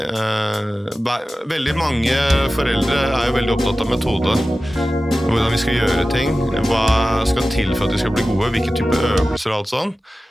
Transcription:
0.15 closed hi-hat medium
0.53 closed hi-hat medium
0.91 closed hi-hat medium
1.29 closed hi-hat medium
1.67 2.40 D#2 medium
1.67 1.91 D#3 soft
1.67 1.91 F#3 medium
1.67 1.91 C#4 medium
1.67 1.91 F4 medium
1.67 kick soft
1.67 open hi-hat soft
2.06 2.18 C#4 medium
2.06 snare medium
2.06 closed hi-hat medium
2.30 3.04 F#3 medium
2.30 2.71 A#3 medium
2.30 2.71 D#4 medium
2.30 kick medium
2.30 ride medium
2.44 2.91 A#1 medium
2.72 3.19 A#3 medium
2.72 3.19 C#4 medium
2.72 3.24 F4 medium
2.81 snare medium
2.81 closed hi-hat soft
2.95 3.07 C#2 medium
3.07 3.19 A#1 medium
3.20 3.79 G#1 medium
3.20 3.94 A#3 medium
3.20 3.86 B3 medium
3.20 3.61 F#4 medium
3.20 kick soft
3.20 open hi-hat soft
3.59 snare medium
3.59 closed hi-hat soft
3.63 3.75 F4 medium
3.77 3.85 C#4 medium
3.83 3.96 G1 medium
3.83 4.58 F#3 medium
3.83 4.58 B3 medium
3.83 4.57 D#4 medium
3.83 open hi-hat soft
3.97 4.56 D#2 medium
3.97 kick soft
3.97 open hi-hat soft
4.22 4.71 G#3 medium
4.22 4.71 B3 medium
4.22 4.71 F#4 medium
4.22 4.72 A#4 medium
4.35 snare medium
4.35 closed hi-hat soft
4.60 4.72 D2 medium
4.73 5.32 D#2 medium
4.73 5.39 A#3 medium
4.73 5.38 C#4 medium
4.73 5.10 F4 medium
4.73 kick soft
4.73 open hi-hat soft
5.11 5.38 F#4 medium
5.11 snare medium
5.11 closed hi-hat medium
5.35 5.48 D2 medium
5.35 open hi-hat soft
5.39 6.10 A#3 medium
5.39 5.88 C#4 medium
5.39 5.73 F#4 medium
5.49 6.22 A#1 medium
5.49 kick soft
5.49 open hi-hat soft
5.74 6.23 D#3 medium
5.74 6.23 F#3 medium
5.74 6.24 C#4 medium
5.74 6.24 F4 medium
5.74 5.89 A#4 medium
5.87 6.25 C#4 medium
5.87 6.51 F4 medium
5.87 6.28 G#4 medium
5.87 snare medium
5.87 closed hi-hat medium
6.25 6.85 F#1 medium
6.25 6.51 A#3 medium
6.25 6.51 C#4 medium
6.25 6.52 F#4 medium
6.25 kick soft
6.25 open hi-hat soft
6.51 6.63 D#3 medium
6.51 6.63 F#3 medium
6.51 6.88 A#3 medium
6.51 6.89 C#4 medium
6.51 6.63 C#4 medium
6.51 6.91 F4 medium
6.51 6.63 F4 medium
6.64 snare medium
6.64 closed hi-hat medium
6.88 6.95 F#1 soft
6.88 7.61 A#3 medium
6.88 7.62 C#4 medium
6.88 7.37 F#4 medium
6.88 kick medium
6.88 ride medium
7.02 7.75 A#1 medium
7.27 kick medium
7.40 snare medium
7.40 closed hi-hat soft
7.67 8.38 F#3 medium
7.67 8.38 B3 medium
7.67 8.03 D#4 loud
7.78 8.14 G#1 medium
7.78 kick soft
7.78 open hi-hat soft
8.04 8.18 D#4 medium
8.16 8.52 F#1 medium
8.16 8.40 F4 medium
8.16 snare medium
8.16 closed hi-hat soft
8.41 8.56 F4 medium
8.41 open hi-hat soft
8.54 9.27 D#2 medium
8.54 9.28 A#3 medium
8.54 9.28 B3 medium
8.54 8.79 F#4 medium
8.54 kick soft
8.54 open hi-hat soft
8.81 9.29 G#3 medium
8.81 9.19 D#4 medium
8.81 9.19 F#4 medium
8.81 9.30 F#4 medium
8.81 9.20 A#4 medium
8.81 9.30 A#4 medium
8.92 snare medium
8.92 closed hi-hat medium
9.17 9.37 D#4 medium
9.17 9.37 F#4 medium
9.17 9.37 A#4 medium
9.17 kick medium
9.17 ride medium
9.31 9.37 B1 medium
9.31 9.37 G#3 medium
9.31 9.37 B3 medium
9.31 9.37 F#4 medium
9.31 9.37 A#4 medium

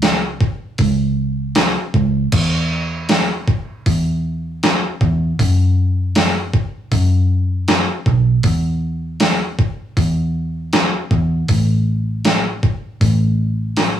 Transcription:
0.00 0.53 C#2 medium
0.00 snare loud
0.00 open hi-hat medium
0.41 kick medium
0.78 1.75 C#2 medium
0.78 kick medium
0.78 open hi-hat medium
1.55 snare loud
1.55 open hi-hat medium
1.94 2.26 C#2 medium
1.94 kick medium
2.32 3.60 E2 medium
2.32 kick loud
2.32 crash loud
3.09 snare loud
3.09 open hi-hat medium
3.48 kick medium
3.86 4.81 E2 medium
3.86 kick medium
3.86 open hi-hat medium
4.63 snare loud
4.63 open hi-hat medium
5.01 5.32 E2 medium
5.01 kick medium
5.39 6.66 F#2 medium
5.39 kick loud
5.39 open hi-hat medium
6.15 snare loud
6.15 open hi-hat medium
6.54 kick medium
6.92 7.87 F#2 medium
6.92 kick medium
6.92 open hi-hat medium
7.68 snare loud
7.68 open hi-hat medium
8.06 8.38 B1 medium
8.06 kick medium
8.43 9.71 E2 loud
8.43 kick loud
8.43 open hi-hat medium
9.20 snare loud
9.20 open hi-hat medium
9.59 kick medium
9.97 10.92 E2 medium
9.97 kick medium
9.97 open hi-hat medium
10.73 snare loud
10.73 open hi-hat medium
11.11 11.43 E2 medium
11.11 kick medium
11.48 12.76 A1 medium
11.48 kick loud
11.48 open hi-hat medium
12.25 snare loud
12.25 open hi-hat medium
12.63 kick medium
13.01 13.96 A1 medium
13.01 kick medium
13.01 open hi-hat medium
13.77 snare medium
13.77 open hi-hat medium

